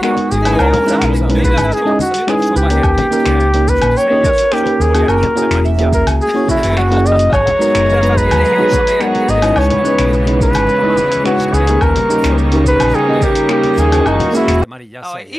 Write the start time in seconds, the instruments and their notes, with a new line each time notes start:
Already playing: harp G#4 D#5
0.02 fm electric piano G#3 B3 D#4 F#4 A#4, flugelhorn F#4, harp F#4, finger snap, shaker
0.17 open hi-hat, muted conga
0.31 fingered electric bass G#1, flugelhorn G#4, shaker
0.44 fm electric piano G#3 C#4 D#4 E4 B4, open hi-hat, low woodblock, shaker
0.58 fingered electric bass C#2, flugelhorn A#4, harp G#5, low woodblock, shaker
0.72 open hi-hat, high conga, low conga
0.85 fm electric piano G#3 C#4 D#4 E4 B4, harp B4, shaker
1.01 fingered electric bass B1, finger snap, open hi-hat, muted conga, shaker
1.16 shaker
1.28 fm electric piano G#3 C#4 D#4 E4 B4, open hi-hat
1.43 harp G#4, flugelhorn B4, kick, shaker
1.57 fingered electric bass G#1, open hi-hat, high conga, low woodblock, shaker
1.72 harp G#4, flugelhorn G#4, shaker
1.85 fm electric piano G#3 C#4 D#4 E4 D#5, muted conga
1.99 flugelhorn F#4, muted conga, high conga, shaker
2.14 open hi-hat, shaker
2.27 fm electric piano G#3 C#4 D#4 E4 B4, flugelhorn G#4, harp G#5, finger snap, shaker
2.42 open hi-hat
2.56 fingered electric bass C#2, flugelhorn G4, harp B4, shaker
2.70 fm electric piano A#3 C#4 D#4 G4 A#4, open hi-hat, shaker
2.83 fingered electric bass D#2, kick, low woodblock, shaker
2.98 open hi-hat, high conga, low conga
3.11 fm electric piano A#3 C#4 D#4 G4 A#4, harp G4, shaker
3.26 fingered electric bass C#2, finger snap, open hi-hat, muted conga, shaker
3.40 harp G4, shaker
3.54 fm electric piano A#3 C#4 D#4 G4 A#4, open hi-hat
3.68 flugelhorn B4, kick, shaker
3.82 fingered electric bass A#1, open hi-hat, high conga, low woodblock, shaker
3.97 flugelhorn C#5, harp G5, shaker
4.10 fm electric piano A#3 C#4 D#4 G4 D#5
4.23 harp A#4, kick, muted conga, high conga, shaker
4.38 open hi-hat, shaker
4.52 fm electric piano A#3 C#4 D#4 G4 A#4, flugelhorn G4, finger snap, shaker
4.66 open hi-hat, muted conga
4.80 fingered electric bass D#2, harp G4, flugelhorn G#4, shaker
4.94 fm electric piano A#3 C#4 E4 F#4 G#4, open hi-hat, low woodblock, shaker
5.08 fingered electric bass F#1, harp F#4, flugelhorn A#4, low woodblock, shaker
5.23 open hi-hat, high conga, low conga
5.35 fm electric piano A#3 C#4 E4 F#4 G#4, shaker
5.50 fingered electric bass E1, finger snap, open hi-hat, muted conga, shaker
5.65 harp E5, shaker
5.78 fm electric piano A#3 C#4 E4 F#4 G#4, open hi-hat
5.92 harp G#4, flugelhorn A#4, kick, shaker
6.07 fingered electric bass C#2, open hi-hat, high conga, low woodblock, shaker
6.21 flugelhorn G#4, shaker
6.34 fm electric piano A#3 C#4 E4 F#4 C#5, muted conga
6.47 fm electric piano A#3 C#4 E4 F#4 G#4, flugelhorn E4, harp F#4, kick, muted conga, high conga, shaker
6.63 fingered electric bass F#1, open hi-hat, shaker
6.76 harp F#4, flugelhorn F#4, finger snap, shaker
6.90 fm electric piano A#3 C#4 E4 F#4 G#4, open hi-hat
7.06 flugelhorn D#5, shaker
7.19 open hi-hat, shaker
7.31 fingered electric bass G#1, string section F#3 B3 G#4 A#5, harp F#4, synth texture C#5 C#6, flugelhorn C#5, kick, low woodblock, shaker
7.47 open hi-hat, high conga, low conga
7.59 fm electric piano G#3 B3 D#4 F#4 A#4, shaker
7.75 fingered electric bass F#1, finger snap, open hi-hat, muted conga, shaker
7.88 harp D#5, shaker
8.01 fm electric piano G#3 B3 D#4 F#4 B4, open hi-hat
8.16 harp G#4, flugelhorn B4, kick, shaker
8.31 fingered electric bass D#2, open hi-hat, high conga, low woodblock, shaker
8.45 shaker
8.57 fm electric piano G#3 B3 D#4 F#4 C#5
8.72 harp F#4, kick, muted conga, high conga, shaker
8.87 open hi-hat, shaker
9.00 fm electric piano G#3 B3 D#4 F#4 A#4, harp F#4, flugelhorn F#4, finger snap, shaker
9.15 open hi-hat, muted conga
9.28 fingered electric bass G#1, flugelhorn D#5, shaker
9.41 fm electric piano G#3 C#4 D#4 E4 B4, open hi-hat, low woodblock, shaker
9.56 fingered electric bass C#2, string section C#3 E3 G#3, flugelhorn C#5, harp G#5, low woodblock, shaker
9.71 open hi-hat, high conga, low conga
9.83 fm electric piano G#3 C#4 D#4 E4 B4, harp B4, shaker
9.99 fingered electric bass B1, finger snap, open hi-hat, muted conga, shaker
10.13 shaker
10.26 fm electric piano G#3 C#4 D#4 E4 B4, open hi-hat
10.40 harp G#4, flugelhorn B4, kick, shaker
10.54 fingered electric bass G#1, open hi-hat, high conga, low woodblock, shaker
10.68 harp G#4, shaker
10.82 fm electric piano G#3 C#4 D#4 E4 D#5, muted conga
10.97 muted conga, high conga, shaker
11.12 open hi-hat, shaker
11.24 fm electric piano G#3 C#4 D#4 E4 B4, flugelhorn F#4, harp G#5, finger snap, shaker
11.40 open hi-hat
11.53 fingered electric bass C#2, flugelhorn G#4, harp B4, shaker
11.67 fm electric piano A#3 C#4 D#4 G4 A#4, open hi-hat, shaker
11.81 fingered electric bass D#2, string section C#3 G3 A#3 D#4, flugelhorn A#4, kick, low woodblock, shaker
11.96 open hi-hat, high conga, low conga
12.08 fm electric piano A#3 C#4 D#4 G4 A#4, harp G4, shaker
12.24 fingered electric bass C#2, finger snap, open hi-hat, muted conga, shaker
12.37 harp G4, shaker
12.51 fm electric piano A#3 C#4 D#4 G4 A#4, open hi-hat
12.65 flugelhorn B4, kick, shaker
12.80 fingered electric bass A#1, open hi-hat, high conga, low woodblock, shaker
12.94 flugelhorn G#4, harp G5, shaker
13.07 fm electric piano A#3 C#4 D#4 G4 D#5
13.21 flugelhorn G4, harp A#4, kick, muted conga, high conga, shaker
13.36 open hi-hat, shaker
13.49 fm electric piano A#3 C#4 D#4 G4 A#4, flugelhorn G4, finger snap, shaker
13.64 open hi-hat, muted conga
13.77 fingered electric bass D#2, harp G4, flugelhorn G#4, shaker
13.91 fm electric piano A#3 C#4 E4 F#4 G#4, open hi-hat, low woodblock, shaker
14.06 fingered electric bass F#1, string section E3 G#3 F#4, flugelhorn D#4, harp F#4, low woodblock, shaker
14.20 open hi-hat, high conga, low conga
14.33 fm electric piano A#3 C#4 E4 F#4 G#4, flugelhorn E4, shaker
14.48 fingered electric bass E1, finger snap, open hi-hat, muted conga, shaker